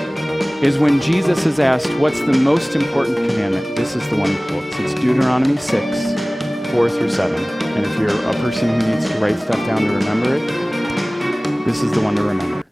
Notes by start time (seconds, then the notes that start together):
Already playing: D#4 G4 A#4
0.05 G3
0.16 D#2 D#3 A#4, closed hi-hat
0.29 D#2 A#3, closed hi-hat
0.41 D#2 D#3 A#4, snare
0.53 G4
0.65 D#2 D#3, kick, closed hi-hat
0.77 closed hi-hat
0.89 D#3 G4, kick, closed hi-hat
1.01 D#2 G3
1.13 D#3, kick, closed hi-hat
1.25 D#3 A#3, closed hi-hat
1.37 D#2 D#3, snare
1.61 F2 D#3, closed hi-hat
1.73 D#5, closed hi-hat
1.85 A#1 D3 D4 F4 G4 A#4, kick, closed hi-hat
1.97 F3
2.08 A#1 D3 A4, closed hi-hat
2.21 A#1 A#3, closed hi-hat
2.33 A#1 D3 A#4, snare
2.45 F4
2.57 A#1 D3 C5, kick, closed hi-hat
2.69 closed hi-hat
2.80 D3 A#4, kick, closed hi-hat
2.93 A#1 F3
3.05 D3, closed hi-hat
3.17 A#2 A#3, closed hi-hat
3.29 A#1 D3, snare
3.53 C2 D3 D5, closed hi-hat
3.65 D5, closed hi-hat
3.77 D2 D3 D4 F#4 A4 C5, kick, closed hi-hat
3.89 F#3
4.00 D2 D3 A#4, closed hi-hat
4.13 D2 A3, closed hi-hat
4.25 D2 D3 A4, snare
4.37 F#4
4.49 D2 D3, kick, closed hi-hat
4.61 closed hi-hat
4.72 D3 F#4, kick, closed hi-hat
4.85 D2 F#3
4.97 D3, kick, closed hi-hat
5.09 D3 A3, closed hi-hat
5.21 D2 D3, snare
5.45 D#2 D3, kick, closed hi-hat
5.57 D5, closed hi-hat
5.69 G1 D3 G3 A#3 D4 G4 D5, kick, closed hi-hat
5.81 G3
5.92 G1 D3, closed hi-hat
6.05 G1 A#3, closed hi-hat
6.17 G1 D3, snare
6.29 G4
6.41 G1 D3, kick, closed hi-hat
6.53 closed hi-hat
6.65 D3 A#4, kick, closed hi-hat
6.77 G1 G3
6.89 D3, closed hi-hat
7.01 G2 A#3, closed hi-hat
7.13 G1 D3, snare
7.37 A1 D3 C5, closed hi-hat
7.49 D5, closed hi-hat
7.61 D#2 D#3 G3 A#3 D#4 G4 A#4, kick, closed hi-hat
7.73 G3
7.84 D#2 D#3 C5, closed hi-hat
7.97 D#2 A#3, closed hi-hat
8.09 D#2 D#3 C5, snare
8.21 G4
8.33 D#2 D#3 D5, kick, closed hi-hat
8.45 closed hi-hat
8.57 D#3 D#5, kick, closed hi-hat
8.69 D#2 G3
8.81 D#3, kick, closed hi-hat
8.93 D#3 A#3, closed hi-hat
9.05 D#2 D#3, snare
9.29 F2 D#3, closed hi-hat
9.41 D#5, closed hi-hat
9.53 A#1 D3 F3 A#3 D4 F4 G4, kick, closed hi-hat
9.65 F3
9.77 A#1 D3 A4, closed hi-hat
9.89 A#1 A#3, closed hi-hat
10.01 A#1 D3, snare
10.13 F4
10.25 A#1 D3 A#4, kick, closed hi-hat
10.37 closed hi-hat
10.49 D3 C5, kick, closed hi-hat
10.61 A#1 F3
10.73 D3 A#4, closed hi-hat
10.85 A#2 A#3, closed hi-hat
10.97 A#1 D3 F4, snare
11.21 C2 D3 F#4, closed hi-hat
11.33 D5, closed hi-hat
11.45 D2 D3 F#3 A3 D4 F#4, kick, closed hi-hat
11.57 F#3
11.68 D2 D3, closed hi-hat
11.81 D2 A3, closed hi-hat
11.93 D2 D3, snare
12.05 F#4
12.17 D2 D3, kick, closed hi-hat
12.29 closed hi-hat
12.40 D3, kick, closed hi-hat
12.53 D2 F#3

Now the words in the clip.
is when Jesus is asked, What's the most important commandment? This is the one he quotes. It's Deuteronomy 6, 4 through 7. And if you're a person who needs to write stuff down to remember it, this is the one to remember.